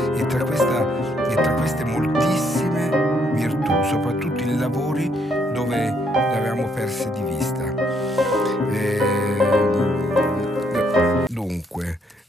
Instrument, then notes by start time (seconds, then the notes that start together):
grand piano
Already playing: F2 C3 G#3 C4 F4 G#4 B4 C5
0.02 G#3
0.21 C3
0.40 C4
0.52 D5
0.60 G#3 F4 G#4 C5
0.80 C4
0.99 C3
1.18 G#3 D5
1.37 D#2 G4 C5 D#5
1.57 C3
1.96 D#3
2.15 C3 G4 D5
2.55 C3
2.75 D#5
2.92 D3 G4 C5 D#5
3.12 D#3
3.31 C3
3.50 D3
3.62 G#5
3.70 G2 B4 D5 G5
3.91 D3
4.11 G3
4.31 B3
4.51 D3
4.72 G3
4.93 D3
5.13 G4
5.31 G3 D#5
5.55 B3
5.73 D3 F5
5.96 G3
6.07 G#5
6.14 C3 C5 D#5 G5
6.37 G3
6.58 C4
6.79 G3
7.00 C4
7.21 G3
7.40 C3
7.61 G3
7.78 C4 D#5
8.00 G3
8.18 C4 C5
8.25 B4
8.32 D#4 G#4 C5
8.40 G3
8.60 C3
8.80 G#3
9.00 C4 B4
9.21 G#3
9.40 C4 C5
9.45 D5
9.52 D#4 G#4 C5
9.60 G#3
9.79 C3
9.98 G#3
10.11 D5
10.16 C4 D#4 G#4 C5
10.37 G#3
10.56 C4
10.75 G#3 D5
10.94 F2 G#4 C5 D#5
11.14 C3